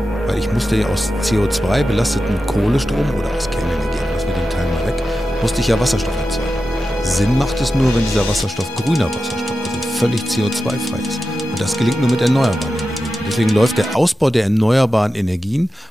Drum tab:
HH |----------------|----------------|----------------|----------------|

HH |----------------|----------------|x-x-xxx-x-x-x-xx|x-x-xxx-x-x-x-xx|

HH |x-x-xxx-x-x-x-xx|x-x-xxx-x-x-x-x-|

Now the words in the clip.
weil ich musste ja aus CO2 belasteten Kohlestrom oder aus Kernenergie, aber lassen wir den Teil mal weg, musste ich ja Wasserstoff erzeugen. Sinn macht es nur, wenn dieser Wasserstoff grüner Wasserstoff, also völlig CO2-frei ist. Und das gelingt nur mit erneuerbaren Energien. Und deswegen läuft der Ausbau der erneuerbaren Energien